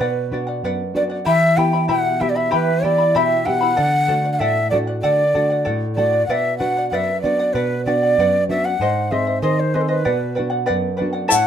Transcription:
Already playing: quena B4
0.00 nylon-string guitar B2, charango B4 D5 F#5
0.31 nylon-string guitar B3 D4 F#4, charango B4 D5 F#5
0.47 charango D5 F#5
0.63 nylon-string guitar F#2, charango B4 D5 F#5
0.94 nylon-string guitar B3 D4 F#4, charango B4 D5 F#5, quena D5
1.10 charango D5 F#5
1.25 nylon-string guitar E3, charango E4 G4 E5 G5 B5, quena E5
1.57 nylon-string guitar B3 E4 G4, charango E4 E5 G5 B5, quena G5
1.73 charango E4 E5 B5
1.88 nylon-string guitar B2, charango E4 G4 E5 B5, quena F#5
2.20 nylon-string guitar B3 E4 G4, charango E4 E5 G5 B5, quena E5
2.30 quena D5
2.35 charango E4 E5 B5, quena E5
2.51 nylon-string guitar E3, charango E4 G4 E5 G5 B5, quena B4
2.83 nylon-string guitar B3 E4 G4, charango E4 E5 G5 B5, quena D5
2.98 charango E4 E5 B5
3.15 nylon-string guitar B2, charango E4 G4 E5 G5 B5, quena E5
3.45 nylon-string guitar B3 E4 G4, charango E4 E5 G5 B5, quena F#5
3.61 charango E4 E5 B5
3.76 nylon-string guitar D3, charango A4 D5 F#5
4.08 nylon-string guitar A3 D4 F#4, charango A4 D5 F#5
4.24 charango D5 F#5
4.33 quena F#5
4.39 nylon-string guitar A2, charango A4 D5 F#5, quena E5
4.70 nylon-string guitar A3 D4 F#4, charango A4 D5 F#5, quena D5
4.87 charango D5 F#5
5.02 nylon-string guitar D3, charango A4 D5 F#5, quena D5
5.34 nylon-string guitar A3 D4 F#4, charango A4 D5 F#5
5.50 charango D5 F#5
5.65 nylon-string guitar A2, charango A4 D5 F#5
5.96 nylon-string guitar A3 D4 F#4, charango A4 D5 F#5, quena D5
6.13 charango D5 F#5
6.26 nylon-string guitar B2, charango B4 D5, quena F#5
6.31 quena E5, charango F#5
6.58 nylon-string guitar B3 D4 F#4, charango B4 D5 F#5, quena F#5
6.77 charango D5 F#5
6.90 nylon-string guitar F#2, charango B4 D5, quena F#5
6.94 quena E5, charango F#5
7.22 nylon-string guitar B3 D4 F#4, charango B4 D5 F#5, quena D5
7.39 charango D5 F#5
7.53 nylon-string guitar B2, quena B4, charango B4 D5 F#5
7.85 nylon-string guitar B3 D4 F#4, charango B4 D5 F#5, quena D5
8.03 charango D5 F#5
8.18 nylon-string guitar F#2, charango B4 D5 F#5
8.49 nylon-string guitar B3 D4 F#4, charango B4 D5 F#5, quena E5
8.65 charango D5 F#5, quena F#5
8.80 nylon-string guitar G#2, charango G#4 C5 D#5
9.11 nylon-string guitar C4 G#4, charango G#4 C5 D#5, quena E5
9.27 charango C5 D#5
9.42 nylon-string guitar D#3, charango G#4 C5 D#5, quena D#5
9.60 quena C5
9.74 nylon-string guitar C4 D#4 G#4, charango G#4 C5 D#5, quena B4
9.81 quena A4
9.88 quena B4, charango C5 D#5
10.05 nylon-string guitar B2, charango B4 D5 F#5
10.35 nylon-string guitar B3 D4, charango B4 D5 F#5
10.39 nylon-string guitar F#4
10.50 charango D5 F#5
10.66 nylon-string guitar F#2, charango B4 D5 F#5
10.97 nylon-string guitar B3, charango B4 D5 F#5
11.01 nylon-string guitar D4 F#4
11.13 charango D5 F#5
11.28 nylon-string guitar A2, charango E4 A4 C#5 E5 A5, quena F#5, shaker

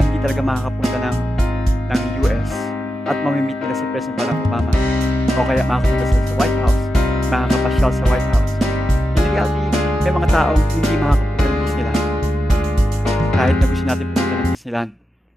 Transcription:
0.00 fingered electric bass G#1, grand piano G#2 C4 D#4 G#4, kick, snare, closed hi-hat
0.28 closed hi-hat
0.56 closed hi-hat
0.82 grand piano C4 D#4 G#4, snare, closed hi-hat
1.12 fingered electric bass A#1, closed hi-hat
1.38 fingered electric bass G#1, grand piano C4 D#4 F4, kick, closed hi-hat
1.66 kick, closed hi-hat
1.95 grand piano C4 D#4 F4, snare, closed hi-hat
2.22 fingered electric bass G1, grand piano G#2, kick, snare, closed hi-hat
2.50 grand piano C4 D#4 G4
3.06 grand piano C4 D#4 G4
3.61 grand piano C4 D#4 A#4
4.18 grand piano C4 D#4 G#4, snare
4.31 high tom
4.45 mid tom
4.59 floor tom
4.73 fingered electric bass C2, grand piano C3 G3 C4 D#4 G4, kick, crash
5.01 closed hi-hat
5.28 grand piano G3 C4 D#4 G4, snare, closed hi-hat
5.56 fingered electric bass C2, closed hi-hat
5.84 grand piano G3 C4 D#4 G4, kick, closed hi-hat
5.98 closed hi-hat
6.12 fingered electric bass G1, kick, closed hi-hat
6.27 closed hi-hat
6.39 grand piano G3 C4 D#4 G4, snare, closed hi-hat
6.67 kick, closed hi-hat
6.95 fingered electric bass C2, grand piano C3 G3 C4 D#4 F4, kick, closed hi-hat
7.22 closed hi-hat
7.49 grand piano G3 C4 D#4 G4, snare, closed hi-hat
7.78 fingered electric bass C2, kick, closed hi-hat
8.05 grand piano G3 C4 D#4 G4, kick, closed hi-hat
8.20 closed hi-hat
8.33 fingered electric bass G1, kick, closed hi-hat
8.47 closed hi-hat
8.61 grand piano G3 C4 D#4 G4, snare, closed hi-hat
8.89 fingered electric bass C2, kick, closed hi-hat
9.17 fingered electric bass D2, grand piano D3 G#3 D4 F4 G#4, kick, closed hi-hat
9.45 closed hi-hat
9.72 grand piano G#3 D4 F4 G#4, snare, closed hi-hat
10.00 fingered electric bass D2, closed hi-hat
10.28 grand piano G#3 D4 F4 A#4, kick, closed hi-hat
10.56 fingered electric bass G#1, kick, closed hi-hat
10.70 closed hi-hat
10.83 grand piano G#3 D4 F4 G4, snare, closed hi-hat
11.11 kick, closed hi-hat
11.39 fingered electric bass D2, grand piano D3 G#3 D4 F4 G#4, kick, closed hi-hat
11.67 closed hi-hat
11.94 grand piano G#3 D4 F4 G#4, snare, closed hi-hat
12.22 fingered electric bass D2, closed hi-hat
12.50 grand piano G#3 D4 F4 G#4, kick, closed hi-hat
12.64 closed hi-hat
12.77 fingered electric bass G#1, kick, closed hi-hat
12.92 closed hi-hat
13.05 grand piano G#3 D4 F4 A#4, snare
13.20 high tom
13.33 fingered electric bass F2, grand piano G#3 C4 F4 G4, mid tom
13.48 floor tom
13.61 kick, closed hi-hat
13.89 closed hi-hat
14.16 grand piano G#3 C4 F4 G4, snare, closed hi-hat
14.44 fingered electric bass F2, closed hi-hat

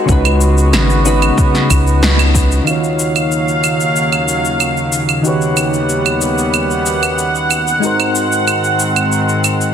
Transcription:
Already playing: synth keys G#3 F#4 A#4 C5, string section G#3, nylon-string guitar F#4
0.05 analog synth bass C#2, synth keys C#3 C#4 D#4, string section C#3 B3 F#4, kick, shaker
0.10 synth keys F#4 B4
0.25 claves, shaker
0.41 shaker
0.58 shaker
0.72 analog synth bass G#1, snare, claves, shaker
0.90 shaker
1.04 synth keys C#3 C#4 D#4 F#4 B4, shaker
1.22 claves, shaker
1.38 kick, shaker
1.55 snare, shaker
1.70 analog synth bass C#2, kick, claves, shaker
1.87 shaker
2.03 snare, shaker
2.19 claves, shaker
2.35 kick, shaker
2.52 shaker
2.64 string section D#2 C#3 F#3 F5, synth keys D#3 D#4 F4, claves, shaker
2.69 synth keys F#4 C#5
2.84 shaker
3.00 shaker
3.16 claves, shaker
3.32 shaker
3.48 shaker
3.64 claves, shaker
3.80 shaker
3.96 shaker
4.12 claves, shaker
4.28 shaker
4.45 shaker
4.60 claves, shaker
4.77 shaker
4.93 shaker
5.09 claves, shaker
5.22 string section D#2 G3 B3 F#5, synth keys D#3 D#4 F#4 G4, shaker
5.27 synth keys B4 C#5
5.41 shaker
5.57 claves, shaker
5.74 shaker
5.89 shaker
6.06 claves, shaker
6.21 shaker
6.38 shaker
6.54 claves, shaker
6.71 shaker
6.86 shaker
7.03 claves, shaker
7.19 shaker
7.35 shaker
7.51 claves, shaker
7.67 shaker
7.80 string section G#2 D#3 C4, synth keys G#3 D#4 F#4, shaker
7.85 synth keys A#4 C5
8.00 claves, shaker
8.15 shaker
8.32 shaker
8.48 claves, shaker
8.64 shaker
8.80 shaker
8.96 claves, shaker
9.12 shaker
9.29 shaker
9.44 claves, shaker
9.61 shaker

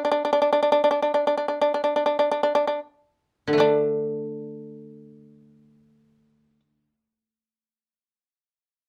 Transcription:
0.05 shamisen D4
0.12 shamisen D4
0.25 shamisen D4
0.33 shamisen D4
0.42 shamisen D4
0.53 shamisen D4
0.63 shamisen D4
0.72 shamisen D4
0.84 shamisen D4
0.91 shamisen D4
1.02 shamisen D4
1.14 shamisen D4
1.27 shamisen D4
1.38 shamisen D4
1.48 shamisen D4
1.62 shamisen D4
1.74 shamisen D4
1.84 shamisen D4
1.96 shamisen D4
2.06 shamisen D4
2.19 shamisen D4
2.31 shamisen D4
2.43 shamisen D4
2.55 shamisen D4
2.67 shamisen D4
3.48 koto D3
3.53 koto A3
3.58 koto D4, shamisen D4

